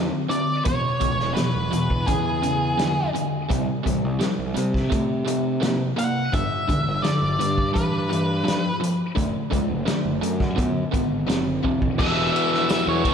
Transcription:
Already playing: F#2 D3 C4
0.28 D3 C4 D5, closed hi-hat
0.65 E1 E2 B2 C#5, kick, closed hi-hat
1.00 C#2 E2 B2, kick, closed hi-hat
1.19 E1, snare
1.34 E2 B2 B4, snare, closed hi-hat
1.56 E1
1.71 E2 B2, closed hi-hat
1.90 kick
2.06 E2 C#3 G#4, kick, closed hi-hat
2.42 E2 C#3, closed hi-hat
2.77 E2 D3, snare, closed hi-hat
3.13 E2 D3, closed hi-hat
3.49 C2 C3 G3, kick, closed hi-hat
3.83 A1 C3 G3, kick, closed hi-hat
4.04 C2
4.19 C3 G3, snare, closed hi-hat
4.39 C2
4.54 C3 G3, closed hi-hat
4.74 kick, snare
4.90 C3 A3, kick, closed hi-hat
5.25 C3 A3, closed hi-hat
5.60 C3 A#3, snare, closed hi-hat
5.96 C3 A#3 F#5, closed hi-hat
6.33 G1 G2 D3 E5, kick, closed hi-hat
6.68 E1 G2 D3, kick, closed hi-hat
6.88 G1
7.02 G2 D3 D5, snare, closed hi-hat
7.23 G1
7.39 G2 D3, closed hi-hat
7.58 kick
7.73 G2 E3 B4, kick, closed hi-hat
8.09 G2 E3, closed hi-hat
8.44 G2 F3
8.48 snare, closed hi-hat
8.80 G2 F3, closed hi-hat
9.15 F#1 D3 A3, kick, closed hi-hat
9.50 C#2 D3 A3, kick, closed hi-hat
9.70 F#1
9.85 D3 A3, snare, closed hi-hat
10.05 F#1
10.21 F#2 D3 A3, closed hi-hat
10.40 kick, snare
10.56 D3 B3, kick, closed hi-hat
10.91 G#1 D3 B3, kick, closed hi-hat
11.28 F#1 D3 C4, snare, closed hi-hat
11.64 E1 D3 C4, kick
11.82 kick
11.98 E1 E2 B2 E3 E5, kick, crash
12.36 ride
12.54 snare
12.69 E5, snare, ride, tambourine
12.87 E2 C#5
13.04 B2 E3, kick, ride
13.08 E2

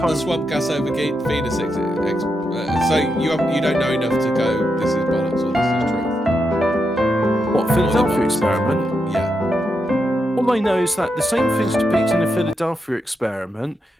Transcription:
Already playing: E5
0.05 C3 G3 E4
0.30 C3 G3 E4
0.53 C3 G3 E4 D5
0.78 C3 G3 E4
0.89 C5
1.02 C3 G3 E4
1.25 D2 B4
1.51 F3 G3 D4
1.62 A4
1.74 F3 G3 D4
1.97 F3 G3 D4 B4
2.21 F3 G3 D4
2.44 F3 G3 D4
2.68 E2 G5
2.76 A5
2.81 G5
2.92 E3 G3 C4
3.15 E3 G3 C4
3.39 E3 G3 C4 E5
3.63 E3 G3 C4
3.75 D5
3.88 E3 G3 C4
4.10 C3 C5
4.35 E3 G3 C4
4.46 B4
4.59 E3 G3 C4
4.82 E3 G3 C4 C5
5.07 E3 G3 C4
5.32 E3 G3 C4
5.55 B2 F5
5.81 A3 B3 D4
6.05 A3 B3 D4
6.26 E2 E5
6.51 G3 B3 E4
6.61 D5
6.74 G3 B3 E4
6.97 A2 C5
7.22 G3 A3 E4
7.47 G3 A3 E4
7.69 D2 B4
7.94 F3 A3 D4
8.05 A4
8.18 F3 A3 D4
8.42 G2 C5
8.67 E3 G3 C4
8.91 E3 G3 C4
9.15 G2 E5
9.40 F3 G3 B3
9.52 D5
9.65 F3 G3 B3
9.89 C3 G3 C4 C5
10.64 A4
11.01 B4
11.20 D5
11.37 A2 A3 C4 C5
11.74 A2 D5
11.94 E5
12.11 A2 D5
12.48 A2

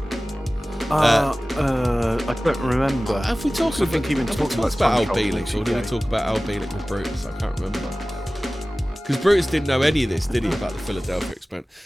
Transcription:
Already playing: G1 G#3 G4 A#4
0.12 G#1, snare, closed hi-hat
0.20 snare
0.29 closed hi-hat, shaker
0.46 kick, closed hi-hat
0.64 G1, closed hi-hat, shaker
0.72 snare, shaker
0.81 snare, closed hi-hat, shaker
0.90 snare
0.98 closed hi-hat, shaker
1.07 snare, shaker
1.16 closed hi-hat
1.24 snare
1.33 closed hi-hat, shaker
1.42 closed hi-hat
1.50 G#1, snare, closed hi-hat
1.59 kick, snare
1.68 closed hi-hat, shaker
1.77 closed hi-hat
1.85 F1, kick, closed hi-hat
2.02 G1, kick, closed hi-hat, shaker
2.11 snare, shaker
2.20 snare, closed hi-hat, shaker
2.28 snare
2.37 snare, closed hi-hat, shaker
2.46 snare, closed hi-hat, shaker
2.54 G#4, closed hi-hat, open hi-hat
2.72 kick, closed hi-hat, shaker
2.89 G#1, snare, closed hi-hat
2.98 snare
3.06 closed hi-hat, shaker
3.24 kick, closed hi-hat
3.41 F1, closed hi-hat, shaker
3.50 snare, shaker
3.58 snare, closed hi-hat, shaker
3.67 snare
3.76 C2, closed hi-hat, shaker
3.84 snare, shaker
3.93 snare, closed hi-hat
4.05 snare
4.10 F1, closed hi-hat, shaker
4.16 snare, closed hi-hat
4.28 snare, closed hi-hat
4.37 kick, snare, closed hi-hat
4.39 snare
4.45 snare, closed hi-hat, shaker
4.51 snare
4.54 snare, closed hi-hat
4.63 F1 F5, kick, closed hi-hat, crash
4.80 G1, kick, closed hi-hat, shaker
4.89 snare, shaker
4.97 snare, closed hi-hat, shaker
5.06 snare
5.15 snare, closed hi-hat, shaker
5.23 snare, closed hi-hat, shaker
5.32 closed hi-hat, open hi-hat
5.49 kick, closed hi-hat, shaker
5.67 G#1, snare, closed hi-hat
5.75 snare
5.84 closed hi-hat, shaker
6.01 kick, closed hi-hat
6.19 G1, closed hi-hat, shaker
6.27 snare, shaker
6.36 snare, closed hi-hat, shaker
6.45 snare
6.53 closed hi-hat, shaker
6.62 snare, shaker
6.71 closed hi-hat
6.79 snare
6.88 closed hi-hat, shaker
6.97 closed hi-hat
7.05 G#1, snare, closed hi-hat
7.14 kick, snare
7.23 closed hi-hat, shaker
7.31 closed hi-hat
7.40 F1, kick, closed hi-hat
7.57 G1, kick, closed hi-hat, shaker
7.66 snare, shaker
7.75 snare, closed hi-hat, shaker
7.83 snare
7.92 snare, closed hi-hat, shaker
8.01 snare, closed hi-hat, shaker
8.09 closed hi-hat, open hi-hat
8.27 kick, snare, closed hi-hat, shaker
8.35 snare, closed hi-hat
8.44 G#1, snare, closed hi-hat
8.53 snare, closed hi-hat
8.61 closed hi-hat, shaker
8.79 kick, closed hi-hat
8.96 closed hi-hat, shaker
9.05 snare, shaker
9.13 snare, closed hi-hat, shaker
9.22 snare
9.31 C2, closed hi-hat, shaker
9.39 snare, shaker
9.48 snare, closed hi-hat
9.57 snare
9.65 F2, closed hi-hat, shaker
9.74 closed hi-hat
9.83 snare, closed hi-hat
9.91 kick, snare
10.00 closed hi-hat, shaker
10.09 closed hi-hat
10.17 F1 C5, kick, closed hi-hat
10.35 G1, kick, closed hi-hat, shaker
10.44 snare, shaker
10.52 snare, closed hi-hat, shaker
10.61 snare
10.70 snare, closed hi-hat, shaker
10.78 snare, closed hi-hat, shaker
10.87 closed hi-hat, open hi-hat
11.04 kick, closed hi-hat, shaker
11.21 G#1, snare, closed hi-hat

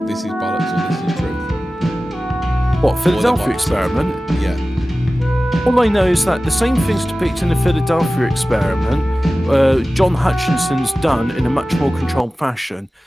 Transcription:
Already playing: G3 A3 C4 E4 A4
0.28 F#4
0.59 snare
0.77 snare
0.90 G4, snare
1.07 snare
1.16 D2 F#3 C5, kick, ride
1.20 B3 D4 E4 A4 B4
1.49 A4, kick, ride
1.80 A1 F#3 B3 D4 E4 B4, snare, hi-hat pedal, ride
2.11 F#4, ride
2.30 kick
2.42 B1, ride
2.73 E4, kick, ride
3.04 C#2, snare, hi-hat pedal, ride
3.36 F#4, kick, ride
3.54 A4, ride
3.66 D2 F#3 B3 D4 E4 A4, kick, ride
3.85 snare
3.96 kick, ride
4.28 C2 F#3 B3 D4 E4 F#4, snare, hi-hat pedal, ride
4.48 snare
4.58 ride
4.77 kick, snare, ride
4.89 B1, ride
5.07 kick
5.21 B4, ride
5.39 muted upright bass stroke
5.52 D2, snare, hi-hat pedal, ride
5.83 D2 A4, ride
6.01 kick, snare, ride
6.14 C2 G3 A3 C4 E4 A4, kick, ride
6.43 F#4, kick, ride
6.61 ride
6.75 G1 G3 A3 C4 E4 A4, snare, hi-hat pedal, ride
7.05 E4, ride
7.25 kick, snare, ride
7.37 B1 G4, ride
7.68 kick, ride
7.88 muted upright bass stroke
8.00 B1, snare, hi-hat pedal, ride
8.30 A4, kick, ride
8.50 snare
8.60 C2 G3 A3 C4 E4 G#4, kick, ride
8.68 A4
8.80 snare
8.91 kick, ride
9.23 E2 G3 A3 C4 E4 A4, snare, hi-hat pedal, ride
9.43 snare
9.53 ride
9.72 kick, snare, ride
9.84 B1, ride
10.02 kick
10.16 F#4, ride
10.33 ride
10.47 C#2, snare, hi-hat pedal, ride
10.78 G4, ride
10.96 kick, snare, ride
11.08 D2 F#3 B3 D4 E4 A4 B4, kick, ride
11.28 snare
11.39 A4, kick, ride
11.70 E2 F#3 B3 D4 E4 B4, snare, hi-hat pedal, ride
12.00 F#4, ride

